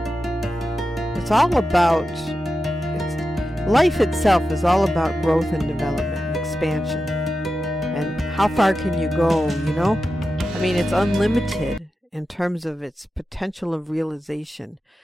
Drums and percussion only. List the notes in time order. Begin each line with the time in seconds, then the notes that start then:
9.30 snare
9.49 snare
9.67 high tom
9.85 mid tom
10.03 mid tom
10.22 floor tom
10.40 kick, crash
10.78 closed hi-hat
11.14 closed hi-hat
11.51 cross-stick, closed hi-hat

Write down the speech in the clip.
It's all about it's life itself is all about growth and development and expansion. And how far can you go, you know? I mean, it's unlimited in terms of its potential of realization.